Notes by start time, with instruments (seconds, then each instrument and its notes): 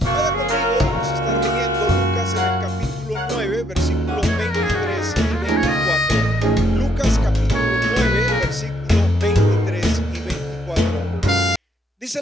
0.01 upright bass F#1, saxophone section C#3 F3 A#3 F#4, kick, open hi-hat
0.34 saxophone section F3 A#3 C#4 G#4
0.48 saxophone section F#3 C#4 F4 A#4, trumpet section A#4 C#5 F5 A#5, closed hi-hat
0.80 saxophone section C#3 A#3 F4 F#4, kick, ride
0.95 upright bass C#2
1.27 grand piano F#3 G#3 A#3 C#4 F4
1.42 cross-stick, closed hi-hat
1.74 open hi-hat
1.88 upright bass F#2, grand piano F#3 G#3 A#3 C#4 F5, kick, open hi-hat
2.36 trumpet section A#4 C#5 F5 F#5, closed hi-hat
2.68 open hi-hat
2.83 upright bass C#2, kick, open hi-hat
3.15 trumpet section A#4 C#5 F5 F#5
3.29 grand piano F#3 G#3 A#3 C#4 F4, cross-stick, closed hi-hat
3.75 upright bass D#2, grand piano D#3 F#3 A#3 C#4 F4, kick, ride
4.08 saxophone section D#3 A#3 C#4 F#4
4.23 upright bass F2, kick, snare, hi-hat pedal, ride
4.28 muted trumpet C#5
4.40 muted trumpet B4
4.50 muted trumpet A#4
4.54 saxophone section D#3 A#3 C#4 G#4, ride
4.63 muted trumpet G#4
4.69 upright bass F#2, kick, ride
4.75 muted trumpet F#4
4.87 muted trumpet F4
4.98 muted trumpet D#4
5.10 muted trumpet D4
5.16 upright bass D#2, kick, snare, hi-hat pedal, ride
5.22 muted trumpet C#4
5.34 muted trumpet F4
5.43 grand piano F3, muted trumpet A#4
5.47 grand piano A3 C#4 D#4 G#4, ride
5.57 muted trumpet C#5
5.63 upright bass C#2, saxophone section D#3 A3 C#4 F4, kick, ride
5.68 muted trumpet D#5
6.10 upright bass A1, kick, snare, hi-hat pedal, ride
6.41 saxophone section D#3 A3 C#4 G#4, grand piano F3 A3 C#4 D#4 G#4, ride
6.56 upright bass F1, kick, ride
7.03 upright bass G#1, kick, snare, hi-hat pedal, ride
7.35 ride
7.50 upright bass A#1, grand piano G#3 A#3 C#4 F4 A#4, kick, ride
7.55 muted trumpet C#5
7.82 snare, ride
7.96 upright bass B1, kick, snare, hi-hat pedal, ride
8.02 muted trumpet B4
8.28 saxophone section F3 A#3 C#4 G#4, ride
8.32 muted trumpet A#4
8.42 upright bass C#2, kick, ride
8.89 upright bass F2, kick, snare, hi-hat pedal, ride
9.21 saxophone section F#3 B3 D#4 G#4, ride
9.36 upright bass G#2, grand piano G#3 B3 D#4 F#4 A#4, kick, ride
9.83 upright bass D#2, kick, snare, hi-hat pedal, ride
10.15 ride
10.29 upright bass C#2, kick, ride
10.76 upright bass F2, saxophone section F3 C#4 D#4 B4, kick, snare, hi-hat pedal, ride
11.23 upright bass F#2, grand piano G#3 C#4 F4 F#4 A#4, kick, ride
11.28 muted trumpet F5